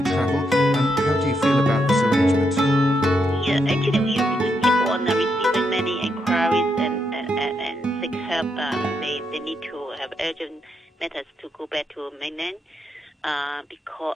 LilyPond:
<<
  \new Staff \with { instrumentName = "Mandolin" } { \time 9/8 \key fis \minor \tempo 4. = 81 fis'4 b'8 a'8 a'4 cis''4 b'8 | a'4 a'4 fis'4 r4. | fis'4 b'8 a'8 a'8. b'16 a'4. | gis'2.~ gis'8 r4 |
fis'1~ fis'8~ | fis'1~ fis'8 | }
  \new Staff \with { instrumentName = "Nylon-string guitar" } { \time 9/8 \key fis \minor cis'8 a'8 cis'4 a'4 cis'8 fis'8 a8 | cis'8 a'8 cis'4 a'4 cis'8 fis'8 a8 | b8 a'8 b4 a'4 b8 fis'8 a8 | b8 gis'8 b4 gis'4 b8 gis'8 b8 |
<fis' a' cis'' fis''>1~ <fis' a' cis'' fis''>8~ | <fis' a' cis'' fis''>1~ <fis' a' cis'' fis''>8 | }
  \new Staff \with { instrumentName = "Bass clarinet" } { \clef bass \time 9/8 \key fis \minor fis,4 cis4 fis,4 cis4. | fis,4 cis4 fis,4 cis4. | r1 r8 | r1 r8 |
r1 r8 | r1 r8 | }
>>